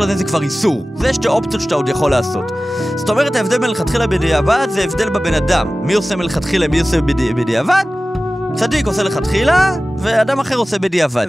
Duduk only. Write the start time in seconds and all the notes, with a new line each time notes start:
Already playing: G4
0.95 D#4
1.01 E4
1.71 F#4
2.43 B4
3.11 A4 B4
3.85 E4
4.21 G4
4.91 B4
5.29 C5
5.66 D4
6.38 D4
6.73 E4
7.79 F#4
8.88 G4
9.24 A4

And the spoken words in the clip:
לזה זה כבר איסור. זה שתי אופציות שאתה עוד יכול לעשות. זאת אומרת, ההבדל בין לכתחילה בדיעבד זה הבדל בבן אדם. מי עושה מלכתחילה, מי עושה בדי, בדיעבד? צדיק עושה לכתחילה, ואדם אחר עושה בדיעבד.